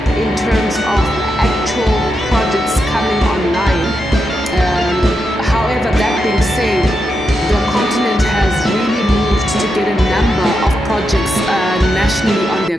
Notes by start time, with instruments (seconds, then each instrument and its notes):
0.03 overdriven electric guitar D2 A2, transistor combo organ F#4 A4, kick, crash
0.07 overdriven electric guitar D3 A3 F#4, transistor combo organ D5
0.28 overdriven electric guitar A3 F#4
0.33 overdriven electric guitar D3
0.50 overdriven electric guitar A2 D3 A3, kick, snare, crash
0.55 overdriven electric guitar F#4
0.72 overdriven electric guitar A2 D3 A3 F#4, lead electric guitar F#5
0.76 overdriven electric guitar D2
0.93 overdriven electric guitar A2 D3 A3, kick
0.97 overdriven electric guitar F#4, lead electric guitar E5, crash
1.17 overdriven electric guitar A2 D3 A3 F#4
1.22 overdriven electric guitar D2
1.39 overdriven electric guitar A2 D3 A3, kick, crash
1.44 overdriven electric guitar F#4, snare
1.62 overdriven electric guitar A3 F#4
1.67 overdriven electric guitar D3, lead electric guitar B4
1.84 overdriven electric guitar D2 A2 D3 A3, kick, crash
1.89 overdriven electric guitar F#4, lead electric guitar A4
2.08 overdriven electric guitar A3 F#4
2.12 overdriven electric guitar D3, lead electric guitar B4
2.29 overdriven electric guitar A2 D3 A3, kick, crash
2.33 overdriven electric guitar F#4, lead electric guitar E5, snare
2.52 overdriven electric guitar A2 D3 A3 F#4
2.56 overdriven electric guitar D2
2.73 overdriven electric guitar A2 D3 A3, kick, crash
2.78 overdriven electric guitar F#4, lead electric guitar D5
2.96 overdriven electric guitar A2 D3 A3 F#4
3.01 overdriven electric guitar D2
3.20 overdriven electric guitar A2 D3 A3, kick, snare, crash
3.24 overdriven electric guitar F#4
3.41 overdriven electric guitar C#4 E4 A4, transistor combo organ E4 A4
3.45 overdriven electric guitar A2 E3 A3, transistor combo organ C#5
3.55 lead electric guitar C6
3.64 overdriven electric guitar A2 E3 A3 C#4, lead electric guitar G5, kick, crash
3.68 overdriven electric guitar E4 A4
3.84 lead electric guitar F5
3.88 overdriven electric guitar C#4 E4 A4
3.93 overdriven electric guitar A3
3.99 lead electric guitar C6
4.11 overdriven electric guitar A3 C#4 E4, lead electric guitar G5, kick, snare, crash
4.15 overdriven electric guitar A4
4.30 overdriven electric guitar A4, lead electric guitar F5
4.34 overdriven electric guitar A2 E3 A3 C#4 E4
4.44 lead electric guitar C6
4.55 overdriven electric guitar A3 C#4 E4, kick, crash
4.60 overdriven electric guitar A4, lead electric guitar G5
4.76 overdriven electric guitar A4, lead electric guitar F5
4.80 overdriven electric guitar A2 E3 A3 C#4 E4
4.91 lead electric guitar E5
5.02 overdriven electric guitar A3 C#4 E4, kick, snare, crash
5.07 overdriven electric guitar A4
5.25 overdriven electric guitar C#4 E4 A4
5.30 overdriven electric guitar A3
5.46 overdriven electric guitar D2 A2 D3, transistor combo organ F#4 A4, kick, crash
5.50 overdriven electric guitar A3 F#4, transistor combo organ D5
5.69 overdriven electric guitar A3 F#4
5.75 overdriven electric guitar D3
5.92 overdriven electric guitar A2 D3 A3, kick, snare, crash
5.97 overdriven electric guitar F#4, lead electric guitar D6
6.16 overdriven electric guitar A2 D3 A3 F#4, lead electric guitar C6
6.20 overdriven electric guitar D2
6.38 overdriven electric guitar A2 D3 A3, lead electric guitar A5, kick, crash
6.42 overdriven electric guitar F#4
6.61 overdriven electric guitar A2 D3 A3 F#4, lead electric guitar C6
6.66 overdriven electric guitar D2
6.83 overdriven electric guitar A2 D3 A3, kick, snare, crash
6.88 overdriven electric guitar F#4, lead electric guitar A5
7.06 overdriven electric guitar A3 F#4, lead electric guitar D6
7.11 overdriven electric guitar D3
7.28 overdriven electric guitar D2 A2 D3 A3, kick, crash
7.33 overdriven electric guitar F#4
7.51 overdriven electric guitar A3 F#4, lead electric guitar D5, kick
7.56 overdriven electric guitar D3
7.72 overdriven electric guitar A2 D3 A3, snare, crash
7.77 overdriven electric guitar F#4
7.95 overdriven electric guitar A2 D3 A3 F#4
8.00 overdriven electric guitar D2
8.17 overdriven electric guitar A2 D3 A3, lead electric guitar F#5, kick, crash
8.22 overdriven electric guitar F#4
8.41 overdriven electric guitar A2 D3 A3 F#4, lead electric guitar F#5, kick
8.46 overdriven electric guitar D2
8.64 overdriven electric guitar A2 D3 A3, lead electric guitar E5, snare, crash
8.69 overdriven electric guitar F#4
8.87 overdriven electric guitar A3 F#4, lead electric guitar D5
8.91 overdriven electric guitar D3
9.09 overdriven electric guitar D2 A2 D3 A3, kick, crash
9.14 overdriven electric guitar F#4
9.31 overdriven electric guitar A3 F#4, kick
9.37 overdriven electric guitar D3
9.47 lead electric guitar C#5
9.54 overdriven electric guitar A2 D3, snare, crash
9.58 overdriven electric guitar A3 F#4
9.77 overdriven electric guitar D3 A3 F#4
9.81 overdriven electric guitar D2 A2
9.99 overdriven electric guitar A2 D3 A3, lead electric guitar B4, kick, crash
10.03 overdriven electric guitar F#4
10.21 overdriven electric guitar A2 D3 A3 F#4, lead electric guitar A4, kick
10.27 overdriven electric guitar D2
10.43 overdriven electric guitar A2 D3 A3, snare, crash
10.47 overdriven electric guitar F#4
10.66 overdriven electric guitar E3 A3 C#4 E4 A4, kick
10.71 overdriven electric guitar A2
10.89 overdriven electric guitar A2 E3 A3 C#4, crash
10.94 overdriven electric guitar E4 A4
11.12 overdriven electric guitar C#4 E4 A4, lead electric guitar C#5, kick
11.17 overdriven electric guitar A3
11.34 overdriven electric guitar A3 C#4 E4 A4, snare, crash
11.56 overdriven electric guitar E3 A3 C#4 E4 A4
11.61 overdriven electric guitar A2
11.80 overdriven electric guitar A3 C#4 E4, lead electric guitar F#5, kick, crash
11.85 overdriven electric guitar A4
12.02 overdriven electric guitar E3 A3 C#4 E4 A4, lead electric guitar F#5, kick
12.07 overdriven electric guitar A2
12.25 overdriven electric guitar A3 C#4 E4, lead electric guitar E5, snare, crash
12.30 overdriven electric guitar A4
12.49 overdriven electric guitar C#4 E4 A4, lead electric guitar E5
12.54 overdriven electric guitar A3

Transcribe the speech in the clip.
in terms of actual projects coming online. Um, however, that being said, the continent has really moved to get a number of projects uh, nationally on their